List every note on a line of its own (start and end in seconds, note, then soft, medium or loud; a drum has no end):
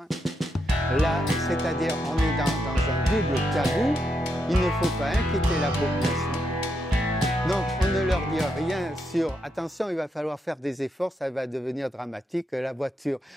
0.10 snare medium
0.25 snare medium
0.40 snare medium
0.55 mid tom medium
0.69 0.97 E1 medium
0.69 0.98 E2 medium
0.69 0.98 B2 loud
0.69 0.98 E3 loud
0.69 2.74 E3 medium
0.69 2.17 B3 medium
0.69 2.17 G4 medium
0.69 2.17 B4 medium
0.69 kick loud
0.69 ride loud
0.99 1.26 G1 medium
0.99 1.27 G2 medium
0.99 1.27 D3 medium
0.99 1.27 G3 medium
0.99 kick loud
0.99 ride medium
1.27 2.12 E1 medium
1.27 2.16 E2 medium
1.27 2.17 B2 medium
1.27 2.17 E3 loud
1.27 snare loud
1.27 ride medium
1.27 tambourine loud
1.59 ride medium
1.89 ride loud
2.04 snare soft
2.17 2.73 A1 loud
2.17 2.75 A2 medium
2.17 2.76 E3 medium
2.17 2.76 A3 medium
2.17 2.76 A3 loud
2.17 2.76 A4 medium
2.17 2.77 E5 medium
2.17 kick loud
2.17 ride medium
2.46 snare loud
2.46 ride loud
2.46 tambourine medium
2.75 3.04 E1 loud
2.75 3.03 E2 medium
2.75 3.04 B2 loud
2.75 4.52 E3 medium
2.75 3.04 E3 loud
2.75 4.52 B3 medium
2.75 4.52 G4 medium
2.75 4.52 B4 medium
2.75 kick loud
2.75 ride medium
3.04 3.34 E1 medium
3.04 3.34 E2 medium
3.04 3.34 B2 loud
3.04 3.35 E3 medium
3.04 kick loud
3.04 ride medium
3.34 3.63 G1 medium
3.34 3.62 G2 medium
3.34 3.63 D3 loud
3.34 3.63 G3 medium
3.34 ride medium
3.51 snare soft
3.63 4.50 E1 loud
3.63 4.52 E2 medium
3.63 4.52 B2 loud
3.63 4.52 E3 medium
3.63 snare loud
3.63 ride medium
3.63 tambourine loud
3.96 ride medium
4.26 ride medium
4.53 5.10 A1 medium
4.53 5.12 A2 medium
4.53 5.13 E3 medium
4.53 7.19 E3 medium
4.53 5.12 A3 medium
4.53 5.14 A3 medium
4.53 kick loud
4.53 ride medium
4.57 5.14 A4 medium
4.57 5.15 E5 medium
4.83 snare loud
4.83 ride medium
4.83 tambourine medium
5.14 5.41 E1 loud
5.14 5.42 E2 medium
5.14 5.43 B2 medium
5.14 5.43 E3 loud
5.14 7.19 B3 medium
5.14 7.19 G4 medium
5.14 7.19 B4 medium
5.14 kick loud
5.14 ride medium
5.43 5.71 E1 loud
5.43 5.72 E2 medium
5.43 5.72 B2 loud
5.43 5.72 E3 loud
5.43 kick loud
5.43 crash loud
5.71 5.99 G1 medium
5.71 6.02 G2 medium
5.71 6.02 D3 medium
5.71 ride medium
5.76 6.03 G3 loud
6.01 6.87 E1 loud
6.01 6.90 E2 medium
6.01 6.90 B2 loud
6.01 6.90 E3 loud
6.01 snare loud
6.01 ride medium
6.01 tambourine loud
6.34 ride medium
6.63 ride loud
6.91 7.19 A1 medium
6.91 7.20 A2 medium
6.91 7.20 E3 medium
6.91 7.21 A3 medium
6.91 kick loud
6.91 ride medium
7.21 7.76 B1 medium
7.21 7.79 B2 loud
7.21 7.79 F#3 loud
7.21 7.80 F#3 medium
7.21 7.79 B3 loud
7.21 9.57 B3 medium
7.21 10.16 B4 medium
7.21 7.80 F#5 medium
7.21 snare loud
7.21 ride loud
7.21 tambourine medium
7.52 ride medium
7.68 snare soft
7.81 8.09 E1 medium
7.81 8.09 E2 medium
7.81 8.09 B2 medium
7.81 8.09 E3 loud
7.81 9.57 E3 medium
7.81 9.57 G4 medium
7.81 kick loud
7.81 ride loud
8.10 8.38 G1 medium
8.10 8.38 G2 medium
8.10 8.39 D3 medium
8.10 8.39 G3 loud
8.10 kick loud
8.10 ride medium
8.39 9.25 E1 medium
8.39 9.28 E2 medium
8.39 9.27 B2 loud
8.39 9.27 E3 medium
8.39 snare loud
8.39 ride medium
8.39 tambourine loud
8.55 snare soft
8.70 ride medium
8.98 ride loud
9.14 snare soft
9.28 9.56 A1 medium
9.28 9.56 A2 medium
9.28 9.56 E3 medium
9.28 9.57 A3 loud
9.28 kick loud
9.28 ride medium
9.56 10.13 B1 loud
9.56 10.16 B2 medium
9.56 10.16 F#3 medium
9.56 10.17 F#3 medium
9.56 10.17 B3 loud
9.56 10.17 B3 medium
9.56 10.17 F#5 medium
9.56 snare medium
9.56 tambourine medium
9.88 snare medium
10.03 snare medium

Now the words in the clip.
Hein. Là, c'est-à-dire, on est dans, dans un double tabou. Il ne faut pas inquiéter la population. Donc, on ne leur dit rien sur attention, il va falloir faire des efforts, ça va devenir dramatique. La voiture,